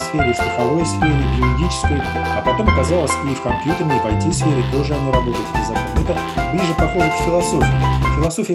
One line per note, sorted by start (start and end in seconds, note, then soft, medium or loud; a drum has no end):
0.00 0.18 E4 medium
0.00 0.18 G4 medium
0.00 0.19 C5 medium
0.00 0.19 E5 medium
0.18 0.35 F2 loud
0.18 0.28 F5 loud
0.18 long guiro medium
0.38 0.72 F2 medium
0.38 0.46 F4 medium
0.38 0.46 A4 medium
0.38 0.46 C5 medium
0.38 1.03 F5 loud
0.38 short guiro medium
0.49 0.55 F4 medium
0.49 0.56 A4 medium
0.49 0.56 C5 medium
0.59 0.72 F4 medium
0.59 0.73 A4 medium
0.59 0.73 C5 medium
0.59 short guiro medium
0.79 0.97 G2 medium
0.79 0.99 F4 medium
0.79 0.99 A4 medium
0.79 0.99 C5 medium
1.00 1.66 C2 loud
1.00 1.44 G5 loud
1.00 long guiro medium
1.10 1.17 E4 medium
1.10 1.17 G4 medium
1.10 1.18 C5 medium
1.20 1.34 E4 medium
1.20 1.35 G4 medium
1.20 1.35 C5 medium
1.41 1.55 E4 medium
1.41 1.55 G4 medium
1.41 1.55 B4 medium
1.41 1.72 C6 loud
1.41 short guiro medium
1.62 1.83 E4 medium
1.62 1.84 G4 medium
1.62 1.84 C5 medium
1.62 short guiro medium
1.83 2.00 E2 loud
1.83 1.91 G5 medium
1.83 long guiro medium
1.92 1.99 G5 medium
2.00 2.10 E4 medium
2.00 2.11 G4 medium
2.00 2.05 G5 medium
2.04 2.36 E2 medium
2.04 2.11 B4 medium
2.04 2.15 G5 medium
2.04 short guiro medium
2.14 2.21 E4 medium
2.14 2.21 G4 medium
2.14 2.21 B4 medium
2.14 2.22 G5 medium
2.23 2.38 E4 medium
2.23 2.38 G4 medium
2.23 2.38 B4 medium
2.23 2.29 G5 medium
2.23 short guiro medium
2.31 2.38 G5 medium
2.45 2.62 B1 medium
2.45 2.64 E4 medium
2.45 2.64 G4 medium
2.45 2.64 B4 medium
2.45 2.67 B5 loud
2.66 3.31 E2 loud
2.66 3.08 C6 loud
2.66 long guiro medium
2.76 2.82 E4 medium
2.76 2.83 G4 medium
2.76 2.83 C5 medium
2.86 2.99 E4 medium
2.86 3.00 G4 medium
2.86 3.00 C5 medium
3.06 3.20 E4 medium
3.06 3.21 G4 medium
3.06 3.21 C5 medium
3.06 3.51 C6 loud
3.06 short guiro medium
3.26 3.48 E4 medium
3.26 3.48 G4 medium
3.26 3.49 C5 medium
3.26 short guiro medium
3.49 3.65 F2 loud
3.49 3.71 A5 medium
3.49 long guiro medium
3.68 4.02 F2 medium
3.68 3.75 F4 medium
3.68 3.76 A4 medium
3.68 3.76 C5 medium
3.68 3.91 G5 medium
3.68 short guiro medium
3.79 3.85 F4 medium
3.79 3.86 A4 medium
3.79 3.86 C5 medium
3.89 4.02 F4 medium
3.89 4.03 A4 medium
3.89 4.03 C5 medium
3.89 4.89 A5 medium
3.89 short guiro medium
4.09 4.27 G2 medium
4.09 4.28 F4 medium
4.09 4.29 A4 medium
4.09 4.29 C5 medium
4.31 4.96 C2 medium
4.31 long guiro medium
4.40 4.47 E4 medium
4.40 4.47 G4 medium
4.40 4.48 C5 loud
4.50 4.64 E4 medium
4.50 4.64 G4 medium
4.50 4.65 C5 medium
4.71 4.85 E4 medium
4.71 4.85 G4 medium
4.71 4.85 C5 medium
4.71 short guiro medium
4.92 5.13 E4 medium
4.92 5.13 G4 medium
4.92 5.14 C5 loud
4.92 short guiro medium
5.13 5.29 E2 medium
5.13 5.56 B5 loud
5.13 kick loud
5.13 closed hi-hat medium
5.13 long guiro medium
5.32 5.66 E2 medium
5.32 5.40 E4 medium
5.32 5.40 G4 medium
5.32 5.41 B4 medium
5.32 cross-stick medium
5.32 closed hi-hat medium
5.32 short guiro medium
5.43 5.50 E4 medium
5.43 5.50 G4 medium
5.43 5.51 B4 medium
5.43 closed hi-hat medium
5.53 5.67 E4 medium
5.53 5.67 G4 medium
5.53 5.68 B4 medium
5.53 5.74 A5 loud
5.53 kick medium
5.53 closed hi-hat medium
5.53 short guiro medium
5.73 5.92 B1 medium
5.73 5.93 E4 medium
5.73 5.93 G4 medium
5.73 5.94 B4 medium
5.73 6.15 G5 medium
5.73 closed hi-hat medium
5.87 closed hi-hat medium
5.96 6.61 E2 loud
5.96 kick loud
5.96 closed hi-hat medium
5.96 long guiro medium
6.06 6.12 E4 medium
6.06 6.12 G4 medium
6.06 6.13 C5 medium
6.15 6.29 E4 medium
6.15 6.29 G4 medium
6.15 6.30 C5 medium
6.15 6.36 G5 medium
6.15 cross-stick medium
6.15 closed hi-hat medium
6.28 closed hi-hat medium
6.35 6.49 E4 medium
6.35 6.50 G4 medium
6.35 6.50 C5 medium
6.35 6.59 F5 medium
6.35 kick medium
6.35 closed hi-hat medium
6.35 short guiro medium
6.57 6.78 E4 medium
6.57 6.78 G4 medium
6.57 6.79 C5 medium
6.57 6.80 E5 medium
6.57 closed hi-hat medium
6.57 short guiro medium
6.69 closed hi-hat medium
6.78 6.94 F2 loud
6.78 6.99 F5 medium
6.78 kick loud
6.78 closed hi-hat medium
6.78 long guiro medium
6.98 7.32 F2 medium
6.98 7.05 F4 medium
6.98 7.06 A4 medium
6.98 7.06 C5 medium
6.98 7.63 F5 loud
6.98 cross-stick medium
6.98 closed hi-hat medium
6.98 short guiro medium
7.10 7.15 F4 medium
7.10 7.16 A4 medium
7.10 7.16 C5 medium
7.10 closed hi-hat medium
7.18 7.32 F4 medium
7.18 7.32 A4 medium
7.18 7.33 C5 medium
7.18 kick medium
7.18 closed hi-hat medium
7.18 short guiro medium
7.39 7.57 D2 loud
7.39 7.58 F4 medium
7.39 7.58 A4 medium
7.39 7.59 C5 medium
7.39 closed hi-hat medium
7.52 closed hi-hat medium
7.61 8.25 C2 loud
7.61 7.83 G5 loud
7.61 kick loud
7.61 closed hi-hat medium
7.61 long guiro medium
7.71 7.77 E4 medium
7.71 7.77 G4 medium
7.71 7.78 C5 medium
7.80 7.93 E4 medium
7.80 7.94 G4 medium
7.80 7.94 C5 medium
7.80 cross-stick medium
7.80 closed hi-hat medium
7.84 8.02 B5 medium
7.93 closed hi-hat soft
8.01 8.14 E4 medium
8.01 8.15 G4 medium
8.01 8.15 C5 medium
8.01 kick medium
8.01 closed hi-hat medium
8.01 short guiro medium
8.05 8.29 C6 loud
8.21 8.29 E4 medium
8.21 8.29 G4 medium
8.21 8.29 C5 loud
8.21 closed hi-hat medium
8.21 short guiro medium